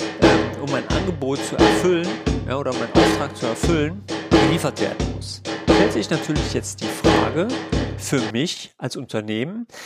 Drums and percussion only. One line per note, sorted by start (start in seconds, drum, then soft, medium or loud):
0.22 kick medium
0.22 snare loud
0.22 closed hi-hat medium
0.67 snare soft
0.67 closed hi-hat medium
0.90 kick medium
0.90 snare soft
0.90 closed hi-hat medium
1.35 snare soft
1.35 closed hi-hat medium
1.59 kick medium
1.59 snare loud
1.59 closed hi-hat medium
2.04 snare soft
2.04 closed hi-hat medium
2.26 kick medium
2.26 closed hi-hat medium
2.72 snare soft
2.72 closed hi-hat medium
2.95 kick medium
2.95 snare loud
2.95 closed hi-hat medium
3.40 snare soft
3.40 closed hi-hat soft
3.63 kick medium
3.63 closed hi-hat medium
4.08 snare soft
4.08 closed hi-hat medium
4.32 kick medium
4.32 snare loud
4.32 closed hi-hat medium
4.77 snare soft
4.77 closed hi-hat medium
4.99 kick medium
4.99 closed hi-hat medium
5.45 snare soft
5.45 closed hi-hat medium
5.68 kick medium
5.68 snare loud
5.68 closed hi-hat medium
6.13 snare soft
6.13 closed hi-hat medium
6.35 kick medium
6.35 snare soft
6.35 closed hi-hat medium
6.81 snare soft
6.81 closed hi-hat medium
7.04 kick medium
7.04 snare medium
7.04 closed hi-hat medium
7.49 snare soft
7.49 closed hi-hat medium
7.72 kick medium
7.72 snare soft
7.72 closed hi-hat medium
8.17 snare soft
8.17 closed hi-hat medium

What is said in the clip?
ähm, um mein Angebot zu erfüllen, ja, oder meinen Auftrag zu erfüllen, geliefert werden muss stellt sich natürlich jetzt die Frage für mich als Unternehmen,